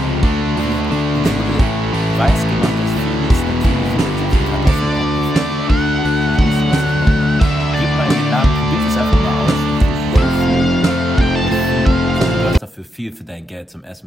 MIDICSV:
0, 0, Header, 1, 8, 480
1, 0, Start_track
1, 0, Tempo, 684932
1, 1352, Time_signature, 4, 2, 24, 8
1, 8813, End_track
2, 0, Start_track
2, 0, Title_t, "Lead electric guitar"
2, 0, Program_c, 0, 29
2, 3280, Note_on_c, 0, 74, 86
2, 3967, Note_off_c, 0, 74, 0
2, 3991, Note_on_c, 0, 78, 109
2, 5184, Note_on_c, 0, 76, 104
2, 5227, Note_off_c, 0, 78, 0
2, 5410, Note_off_c, 0, 76, 0
2, 5425, Note_on_c, 0, 74, 80
2, 6842, Note_off_c, 0, 74, 0
2, 7134, Note_on_c, 0, 77, 97
2, 7855, Note_on_c, 0, 79, 93
2, 7866, Note_off_c, 0, 77, 0
2, 7956, Note_off_c, 0, 79, 0
2, 7956, Note_on_c, 0, 81, 92
2, 8063, Note_off_c, 0, 81, 0
2, 8072, Note_on_c, 0, 81, 96
2, 8297, Note_off_c, 0, 81, 0
2, 8309, Note_on_c, 0, 77, 106
2, 8765, Note_off_c, 0, 77, 0
2, 8813, End_track
3, 0, Start_track
3, 0, Title_t, "Reed electric piano"
3, 0, Program_c, 1, 4
3, 7096, Note_on_c, 1, 65, 98
3, 7101, Note_on_c, 1, 69, 85
3, 7105, Note_on_c, 1, 72, 100
3, 7489, Note_off_c, 1, 65, 0
3, 7492, Note_off_c, 1, 69, 0
3, 7494, Note_off_c, 1, 72, 0
3, 7586, Note_on_c, 1, 65, 69
3, 7587, Note_on_c, 1, 69, 58
3, 7596, Note_on_c, 1, 72, 69
3, 7975, Note_off_c, 1, 65, 0
3, 7975, Note_off_c, 1, 69, 0
3, 7980, Note_off_c, 1, 72, 0
3, 8064, Note_on_c, 1, 65, 76
3, 8071, Note_on_c, 1, 69, 70
3, 8072, Note_on_c, 1, 72, 86
3, 8454, Note_off_c, 1, 65, 0
3, 8457, Note_off_c, 1, 69, 0
3, 8458, Note_off_c, 1, 72, 0
3, 8546, Note_on_c, 1, 65, 63
3, 8549, Note_on_c, 1, 69, 64
3, 8552, Note_on_c, 1, 72, 80
3, 8788, Note_on_c, 1, 62, 71
3, 8789, Note_off_c, 1, 72, 0
3, 8791, Note_off_c, 1, 65, 0
3, 8793, Note_off_c, 1, 69, 0
3, 8813, Note_off_c, 1, 62, 0
3, 8813, End_track
4, 0, Start_track
4, 0, Title_t, "String machine"
4, 0, Program_c, 2, 50
4, 7112, Note_on_c, 2, 72, 88
4, 7116, Note_on_c, 2, 65, 79
4, 7117, Note_on_c, 2, 60, 88
4, 7120, Note_on_c, 2, 57, 87
4, 8778, Note_off_c, 2, 72, 0
4, 8780, Note_off_c, 2, 65, 0
4, 8781, Note_off_c, 2, 60, 0
4, 8783, Note_off_c, 2, 57, 0
4, 8813, End_track
5, 0, Start_track
5, 0, Title_t, "Overdriven electric guitar"
5, 0, Program_c, 3, 29
5, 3270, Note_on_c, 3, 57, 73
5, 3281, Note_on_c, 3, 62, 88
5, 5182, Note_off_c, 3, 62, 0
5, 5201, Note_off_c, 3, 57, 0
5, 5204, Note_on_c, 3, 57, 96
5, 5209, Note_on_c, 3, 62, 96
5, 7105, Note_off_c, 3, 57, 0
5, 7108, Note_off_c, 3, 62, 0
5, 7121, Note_on_c, 3, 48, 77
5, 7126, Note_on_c, 3, 53, 89
5, 8783, Note_on_c, 3, 43, 91
5, 8785, Note_off_c, 3, 48, 0
5, 8788, Note_off_c, 3, 53, 0
5, 8813, Note_off_c, 3, 43, 0
5, 8813, End_track
6, 0, Start_track
6, 0, Title_t, "Distorted electric guitar"
6, 0, Program_c, 4, 30
6, 0, Note_on_c, 4, 41, 79
6, 0, Note_on_c, 4, 48, 79
6, 0, Note_on_c, 4, 53, 86
6, 141, Note_off_c, 4, 41, 0
6, 143, Note_off_c, 4, 48, 0
6, 143, Note_off_c, 4, 53, 0
6, 159, Note_on_c, 4, 57, 94
6, 160, Note_on_c, 4, 50, 91
6, 164, Note_on_c, 4, 62, 102
6, 388, Note_off_c, 4, 50, 0
6, 392, Note_off_c, 4, 57, 0
6, 395, Note_off_c, 4, 62, 0
6, 396, Note_on_c, 4, 50, 88
6, 400, Note_on_c, 4, 57, 92
6, 403, Note_on_c, 4, 62, 98
6, 624, Note_off_c, 4, 50, 0
6, 625, Note_off_c, 4, 57, 0
6, 630, Note_off_c, 4, 62, 0
6, 633, Note_on_c, 4, 50, 85
6, 633, Note_on_c, 4, 57, 90
6, 638, Note_on_c, 4, 62, 79
6, 861, Note_off_c, 4, 50, 0
6, 864, Note_off_c, 4, 57, 0
6, 866, Note_off_c, 4, 62, 0
6, 869, Note_on_c, 4, 50, 79
6, 872, Note_on_c, 4, 57, 88
6, 874, Note_on_c, 4, 62, 82
6, 1096, Note_off_c, 4, 50, 0
6, 1098, Note_off_c, 4, 57, 0
6, 1099, Note_off_c, 4, 62, 0
6, 1112, Note_on_c, 4, 45, 75
6, 1116, Note_on_c, 4, 52, 81
6, 1121, Note_on_c, 4, 57, 84
6, 1341, Note_off_c, 4, 45, 0
6, 1343, Note_off_c, 4, 52, 0
6, 1345, Note_off_c, 4, 57, 0
6, 1350, Note_on_c, 4, 45, 79
6, 1351, Note_on_c, 4, 52, 97
6, 1354, Note_on_c, 4, 57, 92
6, 1577, Note_off_c, 4, 45, 0
6, 1582, Note_off_c, 4, 52, 0
6, 1585, Note_on_c, 4, 45, 79
6, 1586, Note_off_c, 4, 57, 0
6, 1590, Note_on_c, 4, 52, 83
6, 1594, Note_on_c, 4, 57, 91
6, 1825, Note_off_c, 4, 45, 0
6, 1829, Note_off_c, 4, 52, 0
6, 1832, Note_off_c, 4, 57, 0
6, 1833, Note_on_c, 4, 45, 74
6, 1838, Note_on_c, 4, 52, 80
6, 1840, Note_on_c, 4, 57, 82
6, 2066, Note_off_c, 4, 45, 0
6, 2068, Note_off_c, 4, 57, 0
6, 2070, Note_off_c, 4, 52, 0
6, 2074, Note_on_c, 4, 45, 84
6, 2077, Note_on_c, 4, 57, 97
6, 2078, Note_on_c, 4, 52, 91
6, 2298, Note_off_c, 4, 45, 0
6, 2299, Note_off_c, 4, 57, 0
6, 2300, Note_off_c, 4, 52, 0
6, 2310, Note_on_c, 4, 40, 77
6, 2311, Note_on_c, 4, 47, 89
6, 2315, Note_on_c, 4, 52, 86
6, 2538, Note_off_c, 4, 40, 0
6, 2540, Note_off_c, 4, 47, 0
6, 2543, Note_off_c, 4, 52, 0
6, 2547, Note_on_c, 4, 40, 82
6, 2548, Note_on_c, 4, 47, 87
6, 2552, Note_on_c, 4, 52, 85
6, 2774, Note_off_c, 4, 40, 0
6, 2775, Note_off_c, 4, 47, 0
6, 2777, Note_off_c, 4, 52, 0
6, 2784, Note_on_c, 4, 43, 78
6, 2786, Note_on_c, 4, 50, 98
6, 2788, Note_on_c, 4, 55, 90
6, 3016, Note_off_c, 4, 43, 0
6, 3019, Note_off_c, 4, 50, 0
6, 3022, Note_off_c, 4, 55, 0
6, 3024, Note_on_c, 4, 43, 71
6, 3027, Note_on_c, 4, 50, 71
6, 3030, Note_on_c, 4, 55, 83
6, 3252, Note_off_c, 4, 50, 0
6, 3253, Note_off_c, 4, 43, 0
6, 3256, Note_off_c, 4, 55, 0
6, 3260, Note_on_c, 4, 50, 72
6, 3746, Note_on_c, 4, 57, 67
6, 3989, Note_on_c, 4, 62, 78
6, 4235, Note_off_c, 4, 57, 0
6, 4238, Note_on_c, 4, 57, 66
6, 4465, Note_off_c, 4, 50, 0
6, 4480, Note_on_c, 4, 54, 72
6, 4712, Note_off_c, 4, 62, 0
6, 4720, Note_on_c, 4, 62, 71
6, 4956, Note_off_c, 4, 57, 0
6, 4959, Note_on_c, 4, 57, 60
6, 5200, Note_on_c, 4, 50, 74
6, 5669, Note_off_c, 4, 57, 0
6, 5676, Note_off_c, 4, 54, 0
6, 5678, Note_on_c, 4, 57, 68
6, 5910, Note_off_c, 4, 62, 0
6, 5918, Note_on_c, 4, 62, 83
6, 6142, Note_off_c, 4, 57, 0
6, 6151, Note_on_c, 4, 57, 74
6, 6393, Note_on_c, 4, 54, 62
6, 6397, Note_off_c, 4, 50, 0
6, 6626, Note_off_c, 4, 62, 0
6, 6635, Note_on_c, 4, 62, 78
6, 6864, Note_off_c, 4, 57, 0
6, 6872, Note_on_c, 4, 57, 61
6, 7113, Note_off_c, 4, 57, 0
6, 7114, Note_off_c, 4, 54, 0
6, 7114, Note_off_c, 4, 62, 0
6, 7117, Note_on_c, 4, 41, 68
6, 7594, Note_on_c, 4, 57, 73
6, 7832, Note_on_c, 4, 60, 80
6, 8069, Note_off_c, 4, 57, 0
6, 8077, Note_on_c, 4, 57, 63
6, 8312, Note_on_c, 4, 53, 69
6, 8317, Note_off_c, 4, 41, 0
6, 8541, Note_off_c, 4, 60, 0
6, 8549, Note_on_c, 4, 60, 75
6, 8793, Note_off_c, 4, 60, 0
6, 8794, Note_off_c, 4, 53, 0
6, 8797, Note_off_c, 4, 57, 0
6, 8813, End_track
7, 0, Start_track
7, 0, Title_t, "Picked electric bass"
7, 0, Program_c, 5, 34
7, 0, Note_on_c, 5, 37, 80
7, 145, Note_off_c, 5, 37, 0
7, 163, Note_on_c, 5, 38, 82
7, 381, Note_off_c, 5, 38, 0
7, 399, Note_on_c, 5, 38, 77
7, 620, Note_off_c, 5, 38, 0
7, 643, Note_on_c, 5, 38, 84
7, 861, Note_off_c, 5, 38, 0
7, 874, Note_on_c, 5, 32, 82
7, 1096, Note_off_c, 5, 32, 0
7, 1118, Note_on_c, 5, 33, 85
7, 1338, Note_off_c, 5, 33, 0
7, 1354, Note_on_c, 5, 33, 84
7, 1576, Note_off_c, 5, 33, 0
7, 1597, Note_on_c, 5, 33, 83
7, 1818, Note_off_c, 5, 33, 0
7, 1830, Note_on_c, 5, 33, 81
7, 2054, Note_off_c, 5, 33, 0
7, 2073, Note_on_c, 5, 38, 80
7, 2295, Note_off_c, 5, 38, 0
7, 2315, Note_on_c, 5, 28, 81
7, 2537, Note_off_c, 5, 28, 0
7, 2553, Note_on_c, 5, 30, 78
7, 2775, Note_off_c, 5, 30, 0
7, 2792, Note_on_c, 5, 31, 87
7, 3015, Note_off_c, 5, 31, 0
7, 3035, Note_on_c, 5, 37, 94
7, 3256, Note_off_c, 5, 37, 0
7, 3272, Note_on_c, 5, 38, 96
7, 3687, Note_off_c, 5, 38, 0
7, 3754, Note_on_c, 5, 50, 83
7, 3960, Note_off_c, 5, 50, 0
7, 3997, Note_on_c, 5, 38, 85
7, 4202, Note_off_c, 5, 38, 0
7, 4238, Note_on_c, 5, 38, 89
7, 4443, Note_off_c, 5, 38, 0
7, 4473, Note_on_c, 5, 38, 84
7, 4680, Note_off_c, 5, 38, 0
7, 4711, Note_on_c, 5, 38, 89
7, 4919, Note_off_c, 5, 38, 0
7, 4955, Note_on_c, 5, 38, 89
7, 5161, Note_off_c, 5, 38, 0
7, 5193, Note_on_c, 5, 38, 89
7, 5608, Note_off_c, 5, 38, 0
7, 5665, Note_on_c, 5, 50, 78
7, 5876, Note_off_c, 5, 50, 0
7, 5916, Note_on_c, 5, 38, 77
7, 6122, Note_off_c, 5, 38, 0
7, 6142, Note_on_c, 5, 38, 77
7, 6355, Note_off_c, 5, 38, 0
7, 6396, Note_on_c, 5, 38, 83
7, 6603, Note_off_c, 5, 38, 0
7, 6626, Note_on_c, 5, 38, 95
7, 6837, Note_off_c, 5, 38, 0
7, 6878, Note_on_c, 5, 38, 87
7, 7084, Note_off_c, 5, 38, 0
7, 7118, Note_on_c, 5, 29, 89
7, 7532, Note_off_c, 5, 29, 0
7, 7590, Note_on_c, 5, 41, 87
7, 7800, Note_off_c, 5, 41, 0
7, 7835, Note_on_c, 5, 29, 85
7, 8043, Note_off_c, 5, 29, 0
7, 8070, Note_on_c, 5, 29, 87
7, 8280, Note_off_c, 5, 29, 0
7, 8318, Note_on_c, 5, 29, 88
7, 8525, Note_off_c, 5, 29, 0
7, 8556, Note_on_c, 5, 33, 95
7, 8764, Note_off_c, 5, 33, 0
7, 8813, End_track
8, 0, Start_track
8, 0, Title_t, "Drums"
8, 158, Note_on_c, 9, 46, 43
8, 160, Note_on_c, 9, 36, 92
8, 228, Note_off_c, 9, 46, 0
8, 230, Note_off_c, 9, 36, 0
8, 400, Note_on_c, 9, 46, 59
8, 470, Note_off_c, 9, 46, 0
8, 641, Note_on_c, 9, 46, 46
8, 711, Note_off_c, 9, 46, 0
8, 876, Note_on_c, 9, 46, 64
8, 881, Note_on_c, 9, 38, 108
8, 946, Note_off_c, 9, 46, 0
8, 951, Note_off_c, 9, 38, 0
8, 1006, Note_on_c, 9, 38, 31
8, 1076, Note_off_c, 9, 38, 0
8, 1117, Note_on_c, 9, 36, 99
8, 1117, Note_on_c, 9, 46, 48
8, 1187, Note_off_c, 9, 36, 0
8, 1187, Note_off_c, 9, 46, 0
8, 1360, Note_on_c, 9, 46, 66
8, 1430, Note_off_c, 9, 46, 0
8, 1597, Note_on_c, 9, 36, 77
8, 1598, Note_on_c, 9, 46, 50
8, 1667, Note_off_c, 9, 36, 0
8, 1668, Note_off_c, 9, 46, 0
8, 1842, Note_on_c, 9, 46, 62
8, 1846, Note_on_c, 9, 38, 109
8, 1912, Note_off_c, 9, 46, 0
8, 1916, Note_off_c, 9, 38, 0
8, 2075, Note_on_c, 9, 46, 49
8, 2145, Note_off_c, 9, 46, 0
8, 2314, Note_on_c, 9, 36, 101
8, 2314, Note_on_c, 9, 46, 61
8, 2384, Note_off_c, 9, 36, 0
8, 2384, Note_off_c, 9, 46, 0
8, 2554, Note_on_c, 9, 36, 76
8, 2554, Note_on_c, 9, 46, 50
8, 2624, Note_off_c, 9, 36, 0
8, 2624, Note_off_c, 9, 46, 0
8, 2793, Note_on_c, 9, 46, 68
8, 2797, Note_on_c, 9, 38, 108
8, 2863, Note_off_c, 9, 46, 0
8, 2867, Note_off_c, 9, 38, 0
8, 2924, Note_on_c, 9, 38, 28
8, 2994, Note_off_c, 9, 38, 0
8, 3034, Note_on_c, 9, 36, 78
8, 3035, Note_on_c, 9, 46, 51
8, 3104, Note_off_c, 9, 36, 0
8, 3105, Note_off_c, 9, 46, 0
8, 3273, Note_on_c, 9, 36, 103
8, 3274, Note_on_c, 9, 49, 99
8, 3343, Note_off_c, 9, 36, 0
8, 3344, Note_off_c, 9, 49, 0
8, 3752, Note_on_c, 9, 46, 54
8, 3756, Note_on_c, 9, 38, 107
8, 3822, Note_off_c, 9, 46, 0
8, 3826, Note_off_c, 9, 38, 0
8, 3993, Note_on_c, 9, 36, 78
8, 4063, Note_off_c, 9, 36, 0
8, 4240, Note_on_c, 9, 46, 48
8, 4311, Note_off_c, 9, 46, 0
8, 4475, Note_on_c, 9, 36, 78
8, 4545, Note_off_c, 9, 36, 0
8, 4712, Note_on_c, 9, 46, 57
8, 4717, Note_on_c, 9, 38, 102
8, 4783, Note_off_c, 9, 46, 0
8, 4787, Note_off_c, 9, 38, 0
8, 4955, Note_on_c, 9, 36, 88
8, 5026, Note_off_c, 9, 36, 0
8, 5195, Note_on_c, 9, 36, 102
8, 5196, Note_on_c, 9, 46, 54
8, 5265, Note_off_c, 9, 36, 0
8, 5266, Note_off_c, 9, 46, 0
8, 5321, Note_on_c, 9, 38, 30
8, 5391, Note_off_c, 9, 38, 0
8, 5675, Note_on_c, 9, 46, 55
8, 5679, Note_on_c, 9, 38, 113
8, 5745, Note_off_c, 9, 46, 0
8, 5749, Note_off_c, 9, 38, 0
8, 5915, Note_on_c, 9, 36, 85
8, 5985, Note_off_c, 9, 36, 0
8, 6165, Note_on_c, 9, 46, 50
8, 6235, Note_off_c, 9, 46, 0
8, 6397, Note_on_c, 9, 36, 81
8, 6467, Note_off_c, 9, 36, 0
8, 6642, Note_on_c, 9, 46, 56
8, 6646, Note_on_c, 9, 38, 111
8, 6712, Note_off_c, 9, 46, 0
8, 6716, Note_off_c, 9, 38, 0
8, 6877, Note_on_c, 9, 36, 85
8, 6947, Note_off_c, 9, 36, 0
8, 7118, Note_on_c, 9, 36, 110
8, 7120, Note_on_c, 9, 46, 50
8, 7188, Note_off_c, 9, 36, 0
8, 7190, Note_off_c, 9, 46, 0
8, 7244, Note_on_c, 9, 38, 30
8, 7314, Note_off_c, 9, 38, 0
8, 7594, Note_on_c, 9, 46, 53
8, 7598, Note_on_c, 9, 38, 113
8, 7664, Note_off_c, 9, 46, 0
8, 7668, Note_off_c, 9, 38, 0
8, 7835, Note_on_c, 9, 36, 83
8, 7906, Note_off_c, 9, 36, 0
8, 8075, Note_on_c, 9, 46, 49
8, 8145, Note_off_c, 9, 46, 0
8, 8315, Note_on_c, 9, 36, 77
8, 8385, Note_off_c, 9, 36, 0
8, 8555, Note_on_c, 9, 46, 50
8, 8559, Note_on_c, 9, 38, 109
8, 8625, Note_off_c, 9, 46, 0
8, 8629, Note_off_c, 9, 38, 0
8, 8813, End_track
0, 0, End_of_file